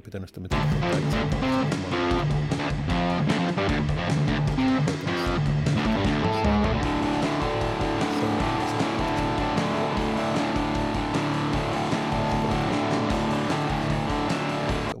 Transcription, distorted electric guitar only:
0.51 D2 D3
0.61 D2
0.72 D2
0.81 F2 F3
0.93 D2
1.03 D2
1.12 D2 D3
1.22 D2
1.32 D2
1.42 C3 C4
1.62 D2
1.71 muted distorted electric guitar stroke
1.91 F2 F3
2.19 D2
2.30 D2
2.50 D2
2.58 D2 D3
2.69 D2
2.78 D2
2.88 F2 F3
3.19 D2
3.27 D2 D3
3.38 F2 F3
3.49 muted distorted electric guitar stroke
3.57 G2 G3
3.68 D2 D3
3.78 D2
3.89 D2
3.97 F2 F3
4.08 D2
4.18 D2
4.27 D2 D3
4.37 D2
4.48 D2
4.57 C3 C4
4.77 D2
4.87 muted distorted electric guitar stroke
5.06 F2 F3
5.36 D2
5.47 D2
5.66 D2
5.76 D2 D3
5.86 A2 A3
5.96 G2 G3
6.05 D2 D3
6.23 A2 A3
6.44 G#2 G#3
6.64 A2 A3
6.73 D2 D3
6.81 D2 A2 D3
7.01 A2 D3
7.22 D2 A2 D3
7.41 A2 D3
7.80 A2 D3
7.99 D2 A2 D3
8.38 D2 A2 D3
8.59 A2 D3
8.79 D2 A2 D3
8.99 A2 D3
9.38 A2 D3
9.56 D2 A2 D3
9.95 D2 A2 D3
10.15 A2 D3
10.35 D2 A2 D3
10.55 A2 D3
10.95 A2 D3
11.14 D2 A2 D3
11.53 D2 A2 D3
11.72 A2 D3
11.92 D2 A2 D3
12.12 A2 D3
12.50 A2 D3
12.69 D2 A2
12.73 D3
13.08 D2 A2 D3
13.29 A2 D3
13.49 D2 A2 D3
13.69 A2 D3
14.07 A2 D3
14.28 D2 A2 D3
14.68 D2 A2 D3
14.87 D3

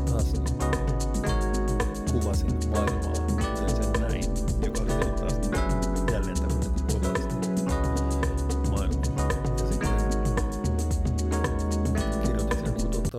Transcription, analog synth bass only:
Already playing: C#2
0.61 C#2
0.73 G#1
1.26 G#1
2.07 D#2
3.41 A1
4.22 E1
4.75 E1
5.55 F#1
6.36 C#2
6.89 C#2
7.69 C#2
9.18 C#2
9.30 G#1
9.84 G#1
10.64 D#2
11.98 A1
12.78 E1

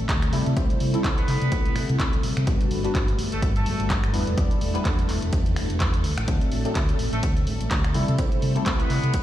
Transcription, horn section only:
1.18 B3 B4
3.32 A3 A4
3.56 A3 A4
7.13 A3 A4
8.80 B3 B4

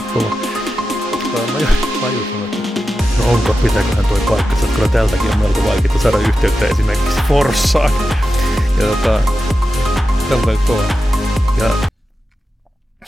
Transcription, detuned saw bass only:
2.99 A#1
3.34 A#1
3.69 A#1
4.04 A#1
4.27 A#1
4.50 A#1
4.85 A#1
5.20 A#1
5.55 A#1
5.90 A#1
6.13 A#1
6.36 A#1
6.71 F1
7.06 F1
7.41 F1
7.76 F1
7.99 F1
8.22 F1
8.57 F1
8.92 F1
9.27 F1
9.62 F1
9.85 F1
10.09 F1
10.43 G#1
10.78 G#1
11.13 G#1
11.48 G#1
11.71 G#1

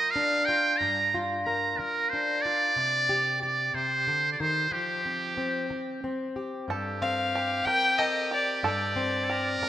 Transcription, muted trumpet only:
Already playing: D#5
0.11 F5
0.45 G5
0.77 A#5
1.45 A#5
1.77 A#4
2.10 C5
2.42 D5
3.42 D5
3.74 C5
4.33 D5
4.40 C5
4.73 G4
6.67 G4
9.24 A4
9.30 A#4

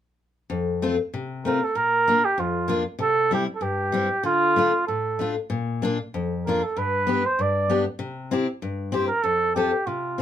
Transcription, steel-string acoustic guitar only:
0.50 F2
0.82 A3 C4 F4
1.14 C3
1.45 A3 C4 F4
1.75 A#2
2.08 A#3 D4 F4
2.38 F2
2.68 A#3 D4 F4
2.99 C3
3.31 G3 C4 E4
3.61 G2
3.92 G3 C4 E4
4.23 D3
4.56 A3 D4 F4
4.88 A2
5.19 A3 D4 F4
5.50 A#2
5.82 A#3 D4 F4
6.14 F2
6.47 A#3 D4 F4
6.76 G2
7.07 B3 D4 G4
7.39 G2
7.70 B3 D4 G4
7.99 C3
8.31 C4 E4 G4
8.62 G2
8.92 C4 E4 G4
9.24 F2
9.56 C4 F4 A4
9.87 C3
10.18 C4

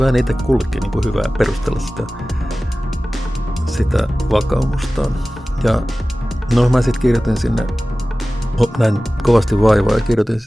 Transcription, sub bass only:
Already playing: D#1
0.18 F#1
0.60 D#1
2.29 D#1
3.56 D#2
3.98 D#1
5.46 D#1
6.31 D#1
7.04 D1
7.37 D#1
9.06 D#1

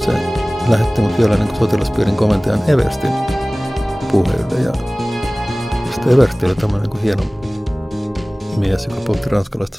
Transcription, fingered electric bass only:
0.12 F2
0.36 F1
0.60 F2
0.84 F1
1.09 F2
1.33 F1
1.46 F1
1.58 F2
1.82 C2
2.07 F2
2.31 F1
2.56 F2
2.80 C2
3.04 C3
3.28 C2
3.41 C2
3.53 C3
3.77 G1
4.02 C3
4.26 C2
4.51 C3
4.75 A#1
4.99 A#2
5.23 A#1
5.36 A#1
5.49 A#2
5.72 A#2
5.96 A#2
6.21 A#1
6.45 G1
6.70 G#1
6.94 G#2
7.19 G#1
7.31 G#1
7.44 G#2
7.67 D#2
7.92 G#2
8.16 G#1
8.41 G#2
8.65 A#1
8.90 A#2
9.14 A#1
9.27 A#1

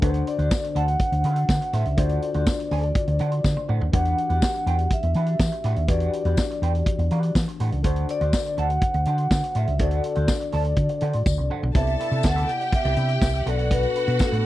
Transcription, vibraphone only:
0.28 D5
0.76 F#5
1.73 E5
1.98 D5
2.71 D5
3.95 F#5
4.93 E5
5.90 D5
8.11 D5
8.59 F#5
9.57 E5
9.81 D5
10.55 D5
11.77 E5
12.26 F#5
12.75 E5
13.49 D5
13.73 B4
14.22 A4

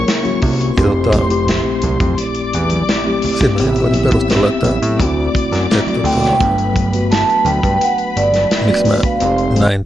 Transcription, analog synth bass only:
0.42 C2
0.78 F1
1.83 C2
2.00 F2
2.54 E2
3.59 A1
4.65 A1
4.82 A2
5.00 D2
5.52 F#2
6.04 D2
6.41 G1
7.46 D2
7.64 G2
8.16 G1
9.22 F1

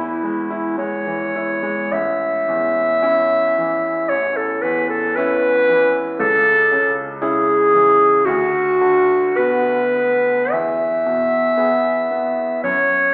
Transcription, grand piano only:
Already playing: E2 E4 B4 E5 B5
0.24 G#3
0.50 E4
0.78 G#3
1.06 E3
1.36 E4
1.63 G#3
1.92 A1
2.48 E2
3.02 C#4 E4
3.58 E3
4.11 A1
4.63 E2
5.17 C#4 E4
5.69 E3
6.20 C#2
6.72 C#3
7.22 C#4 E4
7.73 E3
8.27 D2
8.81 D3
9.39 B3 F#4
9.96 B3
10.52 E2
11.06 B2
11.57 B3 G#4
12.11 B3
12.64 F#2

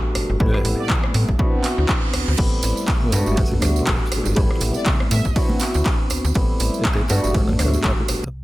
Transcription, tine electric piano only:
Already playing: G3 A3 B3 D4 F#4
0.39 G3 A3 B3 C4 E4
1.38 B3 C4 D4 E4 F#4
2.37 G3 A3 B3 C4 E4
3.12 G3 A3 B3 D4 F#4
4.35 G3 A3 B3 C4 E4
5.35 B3 C4 D4 E4 F#4
6.35 G3 A3 B3 C4 E4
7.09 G3 A3 B3 D4 F#4

